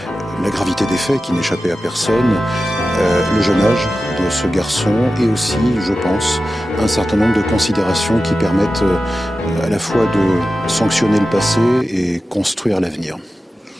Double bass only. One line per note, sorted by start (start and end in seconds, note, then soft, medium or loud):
0.06 0.76 A1 medium
0.82 1.02 E1 medium
2.05 2.76 A1 loud
2.79 3.50 E1 medium
3.54 3.74 A1 loud
3.79 4.03 C2 medium
4.03 4.73 D2 loud
4.76 5.46 A1 loud
5.49 5.70 D2 loud
5.75 5.99 C#2 medium
6.00 6.69 D#2 loud
6.72 7.42 D#2 medium
7.45 7.66 D#2 loud
7.71 7.94 D2 medium
7.94 8.63 E2 loud
8.67 9.37 B1 medium
9.42 9.62 E2 loud
9.90 10.60 A1 medium
10.64 11.33 E1 medium
11.36 11.57 A1 loud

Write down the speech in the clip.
La gravité des faits qui n'échappait à personne, euh, le jeune âge de ce garçon et aussi, je pense, un certain nombre de considérations qui permettent à la fois de sanctionner le passé et construire l'avenir